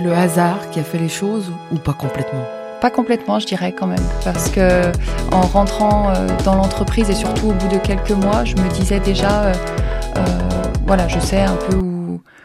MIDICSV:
0, 0, Header, 1, 6, 480
1, 0, Start_track
1, 0, Tempo, 483871
1, 101, Time_signature, 4, 2, 24, 8
1, 11711, End_track
2, 0, Start_track
2, 0, Title_t, "String section"
2, 0, Program_c, 0, 48
2, 0, Note_on_c, 0, 80, 76
2, 3929, Note_off_c, 0, 80, 0
2, 3941, Note_on_c, 0, 80, 85
2, 11609, Note_off_c, 0, 80, 0
2, 11621, Note_on_c, 0, 80, 87
2, 11711, Note_off_c, 0, 80, 0
2, 11711, End_track
3, 0, Start_track
3, 0, Title_t, "Grand piano"
3, 0, Program_c, 1, 0
3, 101, Note_on_c, 1, 52, 71
3, 101, Note_on_c, 1, 68, 64
3, 101, Note_on_c, 1, 71, 65
3, 101, Note_on_c, 1, 74, 67
3, 101, Note_on_c, 1, 76, 78
3, 1995, Note_off_c, 1, 52, 0
3, 1995, Note_off_c, 1, 71, 0
3, 1995, Note_off_c, 1, 76, 0
3, 1996, Note_off_c, 1, 68, 0
3, 1996, Note_off_c, 1, 74, 0
3, 2021, Note_on_c, 1, 57, 71
3, 2021, Note_on_c, 1, 69, 67
3, 2021, Note_on_c, 1, 71, 65
3, 2021, Note_on_c, 1, 72, 68
3, 2021, Note_on_c, 1, 76, 82
3, 3915, Note_off_c, 1, 69, 0
3, 3916, Note_off_c, 1, 57, 0
3, 3916, Note_off_c, 1, 71, 0
3, 3916, Note_off_c, 1, 72, 0
3, 3916, Note_off_c, 1, 76, 0
3, 3941, Note_on_c, 1, 71, 73
3, 3942, Note_on_c, 1, 52, 81
3, 3942, Note_on_c, 1, 68, 74
3, 3942, Note_on_c, 1, 74, 71
3, 3942, Note_on_c, 1, 76, 88
3, 4114, Note_off_c, 1, 52, 0
3, 4114, Note_off_c, 1, 68, 0
3, 4114, Note_off_c, 1, 71, 0
3, 4114, Note_off_c, 1, 74, 0
3, 4114, Note_off_c, 1, 76, 0
3, 4314, Note_on_c, 1, 52, 90
3, 4314, Note_on_c, 1, 68, 86
3, 4314, Note_on_c, 1, 71, 82
3, 4314, Note_on_c, 1, 74, 86
3, 4314, Note_on_c, 1, 76, 101
3, 4405, Note_off_c, 1, 52, 0
3, 4405, Note_off_c, 1, 68, 0
3, 4405, Note_off_c, 1, 71, 0
3, 4405, Note_off_c, 1, 74, 0
3, 4405, Note_off_c, 1, 76, 0
3, 4661, Note_on_c, 1, 52, 88
3, 4661, Note_on_c, 1, 68, 79
3, 4661, Note_on_c, 1, 71, 80
3, 4661, Note_on_c, 1, 74, 82
3, 4661, Note_on_c, 1, 76, 96
3, 4775, Note_off_c, 1, 52, 0
3, 4775, Note_off_c, 1, 68, 0
3, 4775, Note_off_c, 1, 71, 0
3, 4775, Note_off_c, 1, 74, 0
3, 4775, Note_off_c, 1, 76, 0
3, 5034, Note_on_c, 1, 52, 96
3, 5034, Note_on_c, 1, 68, 88
3, 5034, Note_on_c, 1, 71, 86
3, 5034, Note_on_c, 1, 74, 86
3, 5034, Note_on_c, 1, 76, 106
3, 5126, Note_off_c, 1, 52, 0
3, 5126, Note_off_c, 1, 68, 0
3, 5126, Note_off_c, 1, 71, 0
3, 5126, Note_off_c, 1, 74, 0
3, 5126, Note_off_c, 1, 76, 0
3, 5274, Note_on_c, 1, 52, 99
3, 5274, Note_on_c, 1, 68, 91
3, 5274, Note_on_c, 1, 71, 89
3, 5274, Note_on_c, 1, 74, 92
3, 5274, Note_on_c, 1, 78, 109
3, 5365, Note_off_c, 1, 52, 0
3, 5365, Note_off_c, 1, 71, 0
3, 5366, Note_off_c, 1, 68, 0
3, 5366, Note_off_c, 1, 74, 0
3, 5366, Note_off_c, 1, 78, 0
3, 5514, Note_on_c, 1, 57, 100
3, 5514, Note_on_c, 1, 68, 89
3, 5514, Note_on_c, 1, 69, 91
3, 5514, Note_on_c, 1, 73, 92
3, 5514, Note_on_c, 1, 76, 111
3, 5835, Note_off_c, 1, 57, 0
3, 5835, Note_off_c, 1, 68, 0
3, 5835, Note_off_c, 1, 69, 0
3, 5835, Note_off_c, 1, 73, 0
3, 5835, Note_off_c, 1, 76, 0
3, 5860, Note_on_c, 1, 68, 75
3, 5860, Note_on_c, 1, 69, 75
3, 5860, Note_on_c, 1, 73, 75
3, 5860, Note_on_c, 1, 76, 89
3, 5861, Note_on_c, 1, 57, 80
3, 6033, Note_off_c, 1, 68, 0
3, 6033, Note_off_c, 1, 69, 0
3, 6033, Note_off_c, 1, 73, 0
3, 6033, Note_off_c, 1, 76, 0
3, 6034, Note_off_c, 1, 57, 0
3, 6234, Note_on_c, 1, 57, 92
3, 6234, Note_on_c, 1, 68, 85
3, 6234, Note_on_c, 1, 69, 82
3, 6234, Note_on_c, 1, 73, 84
3, 6234, Note_on_c, 1, 76, 105
3, 6325, Note_off_c, 1, 57, 0
3, 6325, Note_off_c, 1, 68, 0
3, 6325, Note_off_c, 1, 69, 0
3, 6325, Note_off_c, 1, 73, 0
3, 6325, Note_off_c, 1, 76, 0
3, 6580, Note_on_c, 1, 57, 86
3, 6580, Note_on_c, 1, 73, 81
3, 6580, Note_on_c, 1, 76, 98
3, 6581, Note_on_c, 1, 68, 80
3, 6581, Note_on_c, 1, 69, 81
3, 6695, Note_off_c, 1, 57, 0
3, 6695, Note_off_c, 1, 68, 0
3, 6695, Note_off_c, 1, 69, 0
3, 6695, Note_off_c, 1, 73, 0
3, 6695, Note_off_c, 1, 76, 0
3, 6954, Note_on_c, 1, 57, 98
3, 6954, Note_on_c, 1, 68, 89
3, 6954, Note_on_c, 1, 69, 87
3, 6954, Note_on_c, 1, 73, 88
3, 6954, Note_on_c, 1, 76, 106
3, 7045, Note_off_c, 1, 57, 0
3, 7045, Note_off_c, 1, 68, 0
3, 7045, Note_off_c, 1, 69, 0
3, 7045, Note_off_c, 1, 73, 0
3, 7045, Note_off_c, 1, 76, 0
3, 7194, Note_on_c, 1, 57, 100
3, 7194, Note_on_c, 1, 68, 90
3, 7194, Note_on_c, 1, 69, 92
3, 7194, Note_on_c, 1, 73, 91
3, 7194, Note_on_c, 1, 78, 111
3, 7285, Note_off_c, 1, 57, 0
3, 7285, Note_off_c, 1, 68, 0
3, 7285, Note_off_c, 1, 69, 0
3, 7285, Note_off_c, 1, 73, 0
3, 7285, Note_off_c, 1, 78, 0
3, 7434, Note_on_c, 1, 57, 98
3, 7434, Note_on_c, 1, 68, 89
3, 7434, Note_on_c, 1, 69, 91
3, 7434, Note_on_c, 1, 73, 93
3, 7434, Note_on_c, 1, 76, 112
3, 7755, Note_off_c, 1, 57, 0
3, 7755, Note_off_c, 1, 68, 0
3, 7755, Note_off_c, 1, 69, 0
3, 7755, Note_off_c, 1, 73, 0
3, 7755, Note_off_c, 1, 76, 0
3, 7782, Note_on_c, 1, 52, 83
3, 7782, Note_on_c, 1, 68, 77
3, 7782, Note_on_c, 1, 71, 77
3, 7782, Note_on_c, 1, 74, 75
3, 7782, Note_on_c, 1, 76, 90
3, 7954, Note_off_c, 1, 52, 0
3, 7954, Note_off_c, 1, 68, 0
3, 7954, Note_off_c, 1, 71, 0
3, 7954, Note_off_c, 1, 74, 0
3, 7954, Note_off_c, 1, 76, 0
3, 8155, Note_on_c, 1, 52, 93
3, 8155, Note_on_c, 1, 68, 84
3, 8155, Note_on_c, 1, 71, 85
3, 8155, Note_on_c, 1, 74, 84
3, 8155, Note_on_c, 1, 76, 104
3, 8246, Note_off_c, 1, 52, 0
3, 8246, Note_off_c, 1, 68, 0
3, 8246, Note_off_c, 1, 71, 0
3, 8246, Note_off_c, 1, 74, 0
3, 8246, Note_off_c, 1, 76, 0
3, 8502, Note_on_c, 1, 52, 90
3, 8502, Note_on_c, 1, 68, 81
3, 8502, Note_on_c, 1, 71, 82
3, 8502, Note_on_c, 1, 74, 82
3, 8502, Note_on_c, 1, 76, 97
3, 8615, Note_off_c, 1, 71, 0
3, 8615, Note_off_c, 1, 74, 0
3, 8616, Note_off_c, 1, 52, 0
3, 8616, Note_off_c, 1, 68, 0
3, 8616, Note_off_c, 1, 76, 0
3, 8875, Note_on_c, 1, 52, 96
3, 8875, Note_on_c, 1, 68, 87
3, 8875, Note_on_c, 1, 71, 86
3, 8875, Note_on_c, 1, 74, 89
3, 8875, Note_on_c, 1, 76, 105
3, 8966, Note_off_c, 1, 52, 0
3, 8966, Note_off_c, 1, 68, 0
3, 8966, Note_off_c, 1, 71, 0
3, 8966, Note_off_c, 1, 74, 0
3, 8966, Note_off_c, 1, 76, 0
3, 9115, Note_on_c, 1, 52, 101
3, 9115, Note_on_c, 1, 68, 93
3, 9115, Note_on_c, 1, 71, 94
3, 9115, Note_on_c, 1, 74, 94
3, 9115, Note_on_c, 1, 78, 112
3, 9206, Note_off_c, 1, 52, 0
3, 9206, Note_off_c, 1, 68, 0
3, 9206, Note_off_c, 1, 71, 0
3, 9206, Note_off_c, 1, 74, 0
3, 9206, Note_off_c, 1, 78, 0
3, 9354, Note_on_c, 1, 52, 98
3, 9354, Note_on_c, 1, 68, 89
3, 9354, Note_on_c, 1, 71, 93
3, 9354, Note_on_c, 1, 74, 91
3, 9354, Note_on_c, 1, 76, 111
3, 9675, Note_off_c, 1, 52, 0
3, 9675, Note_off_c, 1, 68, 0
3, 9675, Note_off_c, 1, 71, 0
3, 9675, Note_off_c, 1, 74, 0
3, 9675, Note_off_c, 1, 76, 0
3, 9701, Note_on_c, 1, 57, 79
3, 9701, Note_on_c, 1, 69, 73
3, 9701, Note_on_c, 1, 71, 77
3, 9701, Note_on_c, 1, 72, 75
3, 9701, Note_on_c, 1, 76, 92
3, 9874, Note_off_c, 1, 57, 0
3, 9874, Note_off_c, 1, 69, 0
3, 9874, Note_off_c, 1, 71, 0
3, 9874, Note_off_c, 1, 72, 0
3, 9874, Note_off_c, 1, 76, 0
3, 10074, Note_on_c, 1, 57, 95
3, 10074, Note_on_c, 1, 69, 85
3, 10074, Note_on_c, 1, 71, 83
3, 10074, Note_on_c, 1, 72, 86
3, 10074, Note_on_c, 1, 76, 102
3, 10166, Note_off_c, 1, 57, 0
3, 10166, Note_off_c, 1, 69, 0
3, 10166, Note_off_c, 1, 71, 0
3, 10166, Note_off_c, 1, 72, 0
3, 10166, Note_off_c, 1, 76, 0
3, 10422, Note_on_c, 1, 57, 89
3, 10422, Note_on_c, 1, 69, 79
3, 10422, Note_on_c, 1, 71, 82
3, 10422, Note_on_c, 1, 72, 80
3, 10422, Note_on_c, 1, 76, 96
3, 10535, Note_off_c, 1, 57, 0
3, 10535, Note_off_c, 1, 69, 0
3, 10536, Note_off_c, 1, 71, 0
3, 10536, Note_off_c, 1, 72, 0
3, 10536, Note_off_c, 1, 76, 0
3, 10794, Note_on_c, 1, 74, 105
3, 10795, Note_on_c, 1, 57, 96
3, 10795, Note_on_c, 1, 69, 86
3, 10795, Note_on_c, 1, 71, 85
3, 10795, Note_on_c, 1, 72, 88
3, 10886, Note_off_c, 1, 57, 0
3, 10886, Note_off_c, 1, 69, 0
3, 10886, Note_off_c, 1, 71, 0
3, 10886, Note_off_c, 1, 72, 0
3, 10886, Note_off_c, 1, 74, 0
3, 11035, Note_on_c, 1, 57, 97
3, 11035, Note_on_c, 1, 69, 91
3, 11035, Note_on_c, 1, 71, 92
3, 11035, Note_on_c, 1, 72, 92
3, 11035, Note_on_c, 1, 78, 109
3, 11126, Note_off_c, 1, 57, 0
3, 11126, Note_off_c, 1, 69, 0
3, 11126, Note_off_c, 1, 71, 0
3, 11126, Note_off_c, 1, 72, 0
3, 11126, Note_off_c, 1, 78, 0
3, 11275, Note_on_c, 1, 57, 102
3, 11275, Note_on_c, 1, 69, 87
3, 11275, Note_on_c, 1, 71, 91
3, 11275, Note_on_c, 1, 72, 91
3, 11275, Note_on_c, 1, 74, 112
3, 11596, Note_off_c, 1, 57, 0
3, 11596, Note_off_c, 1, 69, 0
3, 11596, Note_off_c, 1, 71, 0
3, 11596, Note_off_c, 1, 72, 0
3, 11596, Note_off_c, 1, 74, 0
3, 11621, Note_on_c, 1, 52, 80
3, 11621, Note_on_c, 1, 68, 74
3, 11621, Note_on_c, 1, 71, 73
3, 11621, Note_on_c, 1, 76, 89
3, 11711, Note_off_c, 1, 52, 0
3, 11711, Note_off_c, 1, 68, 0
3, 11711, Note_off_c, 1, 71, 0
3, 11711, Note_off_c, 1, 76, 0
3, 11711, End_track
4, 0, Start_track
4, 0, Title_t, "Ambient pad"
4, 0, Program_c, 2, 92
4, 0, Note_on_c, 2, 57, 76
4, 0, Note_on_c, 2, 66, 91
4, 0, Note_on_c, 2, 71, 75
4, 0, Note_on_c, 2, 76, 73
4, 0, Note_on_c, 2, 80, 72
4, 101, Note_off_c, 2, 57, 0
4, 2022, Note_off_c, 2, 71, 0
4, 2023, Note_on_c, 2, 69, 70
4, 2546, Note_on_c, 2, 60, 82
4, 2794, Note_off_c, 2, 66, 0
4, 2795, Note_off_c, 2, 80, 0
4, 3940, Note_on_c, 2, 66, 84
4, 3942, Note_off_c, 2, 69, 0
4, 3943, Note_off_c, 2, 60, 0
4, 4164, Note_on_c, 2, 71, 76
4, 4701, Note_on_c, 2, 80, 87
4, 5621, Note_off_c, 2, 76, 0
4, 5772, Note_on_c, 2, 76, 84
4, 9701, Note_off_c, 2, 71, 0
4, 9701, Note_off_c, 2, 80, 0
4, 9702, Note_on_c, 2, 60, 89
4, 10474, Note_off_c, 2, 66, 0
4, 10575, Note_on_c, 2, 69, 84
4, 11619, Note_on_c, 2, 66, 75
4, 11621, Note_off_c, 2, 60, 0
4, 11621, Note_off_c, 2, 69, 0
4, 11711, Note_off_c, 2, 66, 0
4, 11711, Note_off_c, 2, 76, 0
4, 11711, End_track
5, 0, Start_track
5, 0, Title_t, "Analog synth bass"
5, 0, Program_c, 3, 38
5, 3941, Note_on_c, 3, 28, 103
5, 4040, Note_off_c, 3, 28, 0
5, 4314, Note_on_c, 3, 28, 89
5, 4393, Note_off_c, 3, 28, 0
5, 4554, Note_on_c, 3, 35, 87
5, 4725, Note_off_c, 3, 35, 0
5, 4794, Note_on_c, 3, 28, 101
5, 4873, Note_off_c, 3, 28, 0
5, 5140, Note_on_c, 3, 28, 96
5, 5459, Note_off_c, 3, 28, 0
5, 5514, Note_on_c, 3, 28, 94
5, 5593, Note_off_c, 3, 28, 0
5, 5860, Note_on_c, 3, 33, 99
5, 5960, Note_off_c, 3, 33, 0
5, 6235, Note_on_c, 3, 33, 89
5, 6314, Note_off_c, 3, 33, 0
5, 6474, Note_on_c, 3, 40, 84
5, 6645, Note_off_c, 3, 40, 0
5, 6714, Note_on_c, 3, 33, 99
5, 6793, Note_off_c, 3, 33, 0
5, 7061, Note_on_c, 3, 33, 95
5, 7379, Note_off_c, 3, 33, 0
5, 7434, Note_on_c, 3, 33, 94
5, 7513, Note_off_c, 3, 33, 0
5, 7781, Note_on_c, 3, 28, 97
5, 7880, Note_off_c, 3, 28, 0
5, 8154, Note_on_c, 3, 28, 87
5, 8233, Note_off_c, 3, 28, 0
5, 8394, Note_on_c, 3, 35, 86
5, 8565, Note_off_c, 3, 35, 0
5, 8634, Note_on_c, 3, 28, 100
5, 8713, Note_off_c, 3, 28, 0
5, 8981, Note_on_c, 3, 28, 97
5, 9299, Note_off_c, 3, 28, 0
5, 9354, Note_on_c, 3, 28, 92
5, 9433, Note_off_c, 3, 28, 0
5, 9701, Note_on_c, 3, 33, 100
5, 9800, Note_off_c, 3, 33, 0
5, 10074, Note_on_c, 3, 33, 90
5, 10153, Note_off_c, 3, 33, 0
5, 10314, Note_on_c, 3, 40, 85
5, 10485, Note_off_c, 3, 40, 0
5, 10554, Note_on_c, 3, 33, 99
5, 10633, Note_off_c, 3, 33, 0
5, 10900, Note_on_c, 3, 33, 97
5, 11219, Note_off_c, 3, 33, 0
5, 11274, Note_on_c, 3, 45, 97
5, 11353, Note_off_c, 3, 45, 0
5, 11620, Note_on_c, 3, 28, 99
5, 11711, Note_off_c, 3, 28, 0
5, 11711, End_track
6, 0, Start_track
6, 0, Title_t, "Drums"
6, 3941, Note_on_c, 9, 36, 118
6, 3941, Note_on_c, 9, 42, 68
6, 3941, Note_on_c, 9, 49, 102
6, 4040, Note_off_c, 9, 36, 0
6, 4040, Note_off_c, 9, 42, 0
6, 4040, Note_off_c, 9, 49, 0
6, 4074, Note_on_c, 9, 37, 66
6, 4174, Note_off_c, 9, 37, 0
6, 4181, Note_on_c, 9, 46, 104
6, 4281, Note_off_c, 9, 46, 0
6, 4315, Note_on_c, 9, 42, 57
6, 4414, Note_off_c, 9, 42, 0
6, 4421, Note_on_c, 9, 36, 120
6, 4421, Note_on_c, 9, 42, 67
6, 4424, Note_on_c, 9, 38, 123
6, 4520, Note_off_c, 9, 36, 0
6, 4520, Note_off_c, 9, 42, 0
6, 4523, Note_off_c, 9, 38, 0
6, 4555, Note_on_c, 9, 42, 38
6, 4654, Note_off_c, 9, 42, 0
6, 4661, Note_on_c, 9, 46, 104
6, 4760, Note_off_c, 9, 46, 0
6, 4794, Note_on_c, 9, 42, 54
6, 4894, Note_off_c, 9, 42, 0
6, 4901, Note_on_c, 9, 36, 120
6, 4901, Note_on_c, 9, 42, 70
6, 5000, Note_off_c, 9, 36, 0
6, 5000, Note_off_c, 9, 42, 0
6, 5141, Note_on_c, 9, 46, 105
6, 5240, Note_off_c, 9, 46, 0
6, 5275, Note_on_c, 9, 42, 55
6, 5277, Note_on_c, 9, 38, 38
6, 5374, Note_off_c, 9, 42, 0
6, 5376, Note_off_c, 9, 38, 0
6, 5381, Note_on_c, 9, 36, 117
6, 5382, Note_on_c, 9, 42, 71
6, 5384, Note_on_c, 9, 38, 127
6, 5480, Note_off_c, 9, 36, 0
6, 5481, Note_off_c, 9, 42, 0
6, 5483, Note_off_c, 9, 38, 0
6, 5515, Note_on_c, 9, 42, 38
6, 5614, Note_off_c, 9, 42, 0
6, 5621, Note_on_c, 9, 46, 107
6, 5720, Note_off_c, 9, 46, 0
6, 5755, Note_on_c, 9, 42, 56
6, 5854, Note_off_c, 9, 42, 0
6, 5861, Note_on_c, 9, 36, 125
6, 5861, Note_on_c, 9, 42, 68
6, 5960, Note_off_c, 9, 36, 0
6, 5960, Note_off_c, 9, 42, 0
6, 5995, Note_on_c, 9, 37, 64
6, 6094, Note_off_c, 9, 37, 0
6, 6101, Note_on_c, 9, 46, 107
6, 6200, Note_off_c, 9, 46, 0
6, 6235, Note_on_c, 9, 42, 53
6, 6334, Note_off_c, 9, 42, 0
6, 6341, Note_on_c, 9, 36, 122
6, 6341, Note_on_c, 9, 42, 65
6, 6344, Note_on_c, 9, 38, 120
6, 6440, Note_off_c, 9, 36, 0
6, 6441, Note_off_c, 9, 42, 0
6, 6443, Note_off_c, 9, 38, 0
6, 6475, Note_on_c, 9, 37, 80
6, 6475, Note_on_c, 9, 42, 38
6, 6574, Note_off_c, 9, 37, 0
6, 6574, Note_off_c, 9, 42, 0
6, 6581, Note_on_c, 9, 46, 110
6, 6680, Note_off_c, 9, 46, 0
6, 6714, Note_on_c, 9, 42, 53
6, 6813, Note_off_c, 9, 42, 0
6, 6821, Note_on_c, 9, 36, 127
6, 6821, Note_on_c, 9, 42, 67
6, 6920, Note_off_c, 9, 36, 0
6, 6920, Note_off_c, 9, 42, 0
6, 6954, Note_on_c, 9, 37, 85
6, 7053, Note_off_c, 9, 37, 0
6, 7061, Note_on_c, 9, 46, 108
6, 7160, Note_off_c, 9, 46, 0
6, 7194, Note_on_c, 9, 42, 54
6, 7294, Note_off_c, 9, 42, 0
6, 7301, Note_on_c, 9, 36, 125
6, 7301, Note_on_c, 9, 42, 68
6, 7303, Note_on_c, 9, 38, 125
6, 7400, Note_off_c, 9, 36, 0
6, 7400, Note_off_c, 9, 42, 0
6, 7403, Note_off_c, 9, 38, 0
6, 7434, Note_on_c, 9, 42, 38
6, 7534, Note_off_c, 9, 42, 0
6, 7541, Note_on_c, 9, 46, 112
6, 7640, Note_off_c, 9, 46, 0
6, 7675, Note_on_c, 9, 42, 56
6, 7774, Note_off_c, 9, 42, 0
6, 7781, Note_on_c, 9, 36, 127
6, 7781, Note_on_c, 9, 42, 65
6, 7880, Note_off_c, 9, 36, 0
6, 7880, Note_off_c, 9, 42, 0
6, 7914, Note_on_c, 9, 37, 64
6, 8013, Note_off_c, 9, 37, 0
6, 8020, Note_on_c, 9, 46, 113
6, 8120, Note_off_c, 9, 46, 0
6, 8154, Note_on_c, 9, 42, 53
6, 8253, Note_off_c, 9, 42, 0
6, 8261, Note_on_c, 9, 36, 122
6, 8261, Note_on_c, 9, 42, 62
6, 8263, Note_on_c, 9, 38, 119
6, 8360, Note_off_c, 9, 36, 0
6, 8360, Note_off_c, 9, 42, 0
6, 8363, Note_off_c, 9, 38, 0
6, 8394, Note_on_c, 9, 42, 35
6, 8493, Note_off_c, 9, 42, 0
6, 8501, Note_on_c, 9, 46, 110
6, 8600, Note_off_c, 9, 46, 0
6, 8634, Note_on_c, 9, 42, 51
6, 8733, Note_off_c, 9, 42, 0
6, 8741, Note_on_c, 9, 36, 127
6, 8741, Note_on_c, 9, 42, 66
6, 8840, Note_off_c, 9, 36, 0
6, 8840, Note_off_c, 9, 42, 0
6, 8980, Note_on_c, 9, 46, 112
6, 9079, Note_off_c, 9, 46, 0
6, 9114, Note_on_c, 9, 42, 51
6, 9117, Note_on_c, 9, 38, 38
6, 9214, Note_off_c, 9, 42, 0
6, 9216, Note_off_c, 9, 38, 0
6, 9221, Note_on_c, 9, 36, 125
6, 9221, Note_on_c, 9, 42, 66
6, 9223, Note_on_c, 9, 38, 127
6, 9320, Note_off_c, 9, 36, 0
6, 9320, Note_off_c, 9, 42, 0
6, 9323, Note_off_c, 9, 38, 0
6, 9355, Note_on_c, 9, 42, 37
6, 9454, Note_off_c, 9, 42, 0
6, 9461, Note_on_c, 9, 46, 112
6, 9560, Note_off_c, 9, 46, 0
6, 9595, Note_on_c, 9, 42, 52
6, 9694, Note_off_c, 9, 42, 0
6, 9701, Note_on_c, 9, 36, 126
6, 9701, Note_on_c, 9, 42, 65
6, 9800, Note_off_c, 9, 36, 0
6, 9800, Note_off_c, 9, 42, 0
6, 9835, Note_on_c, 9, 37, 64
6, 9934, Note_off_c, 9, 37, 0
6, 9941, Note_on_c, 9, 46, 107
6, 10040, Note_off_c, 9, 46, 0
6, 10075, Note_on_c, 9, 42, 53
6, 10174, Note_off_c, 9, 42, 0
6, 10181, Note_on_c, 9, 36, 118
6, 10181, Note_on_c, 9, 42, 62
6, 10184, Note_on_c, 9, 38, 114
6, 10280, Note_off_c, 9, 36, 0
6, 10280, Note_off_c, 9, 42, 0
6, 10283, Note_off_c, 9, 38, 0
6, 10315, Note_on_c, 9, 37, 82
6, 10315, Note_on_c, 9, 42, 35
6, 10414, Note_off_c, 9, 37, 0
6, 10414, Note_off_c, 9, 42, 0
6, 10421, Note_on_c, 9, 46, 112
6, 10520, Note_off_c, 9, 46, 0
6, 10554, Note_on_c, 9, 42, 50
6, 10654, Note_off_c, 9, 42, 0
6, 10661, Note_on_c, 9, 36, 127
6, 10661, Note_on_c, 9, 42, 61
6, 10760, Note_off_c, 9, 36, 0
6, 10761, Note_off_c, 9, 42, 0
6, 10795, Note_on_c, 9, 37, 84
6, 10894, Note_off_c, 9, 37, 0
6, 10901, Note_on_c, 9, 46, 109
6, 11000, Note_off_c, 9, 46, 0
6, 11034, Note_on_c, 9, 42, 50
6, 11133, Note_off_c, 9, 42, 0
6, 11141, Note_on_c, 9, 36, 122
6, 11141, Note_on_c, 9, 42, 62
6, 11143, Note_on_c, 9, 38, 117
6, 11240, Note_off_c, 9, 36, 0
6, 11240, Note_off_c, 9, 42, 0
6, 11243, Note_off_c, 9, 38, 0
6, 11274, Note_on_c, 9, 42, 34
6, 11374, Note_off_c, 9, 42, 0
6, 11381, Note_on_c, 9, 46, 113
6, 11480, Note_off_c, 9, 46, 0
6, 11514, Note_on_c, 9, 42, 52
6, 11613, Note_off_c, 9, 42, 0
6, 11621, Note_on_c, 9, 36, 124
6, 11621, Note_on_c, 9, 42, 64
6, 11711, Note_off_c, 9, 36, 0
6, 11711, Note_off_c, 9, 42, 0
6, 11711, End_track
0, 0, End_of_file